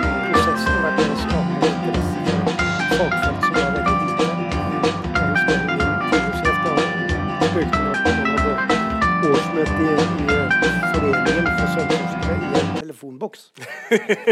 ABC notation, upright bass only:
X:1
M:4/4
L:1/8
Q:"Swing" 1/4=187
K:Gmix
V:1 name="Upright bass" clef=bass
C,, z E,, z C,, z A,,, z | G,,, F,, E,, B,,, F,,, z G,,, z | G,,, z B,,, z G,,, z B,,, z | D,, F,, E,, B,,, F,,, z G,,, z |
G,,, z B,,, z G,,, z B,,, z | D,, F,, E,, B,,, F,,, z G,,, z | C,, z E,, z C,, z A,,, z | G,,, F,, E,, B,,, F,,, z G,,, z |
G,,, z B,,, z G,,, z B,,, z | z F,, z B,,, F,,, z G,,, z |]